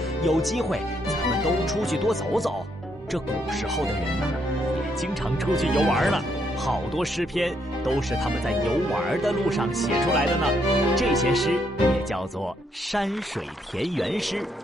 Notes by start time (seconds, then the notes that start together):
Already playing: C2 C3 D4 F#4 C5
0.00 A4
0.34 A4
0.70 B1 G4
1.05 D3 F4 D5
1.24 B3 B5
1.33 G3 G5
1.42 C2 F3 C4 D#4 F5
1.60 D#3 D#5
1.79 G1 C3 D4 C5
2.16 B2 B4
2.91 C2 D#4 G4
3.27 C3 G4 C5
3.46 G#3 G#5
3.65 G3 D#4 G5
3.83 F3 F5
4.01 E3 C4 D4 F#4 E5
4.20 D3 D5
4.38 C3 C5
4.75 E4
5.11 B1 D4 G4
5.48 C2 C3 D#4 C5
5.65 G#3 G#5
5.84 G1 G3 B3 F4 G5
6.02 D3 D5
6.21 C2 D3 C4 D#4 G4 D5
6.59 C3 C5
7.35 C2 C4 G4
7.55 D#4
7.72 G4 C5
7.89 F5 G#5
8.08 A#3 D#4 D#5 G5
8.27 D5 F5
8.45 G#3 F4 G#4 C5 D#5
8.63 A#4 D5
8.79 G3 G4 G#4 C5
9.00 F3
9.17 F3 G4 G#4
9.36 G3
9.54 C2 G#3 F4
9.73 A#3
9.89 C4 D#4 F4 G#4
10.08 D#5 G5
10.26 G#3 F4 C5 F5
10.44 C5 D#5
10.63 G3 G4 B4 D5
10.83 G#4 C5
11.01 G3 F4 G4 B4
11.22 F4
11.40 G3 G4
11.78 C2 G3 C4 D#4 C5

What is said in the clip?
有机会，咱们都出去多走走。这古时候的人呐，也经常出去游玩呢。好多诗篇都是他们在游玩的路上写出来的呢。这些诗也叫做山水田园诗。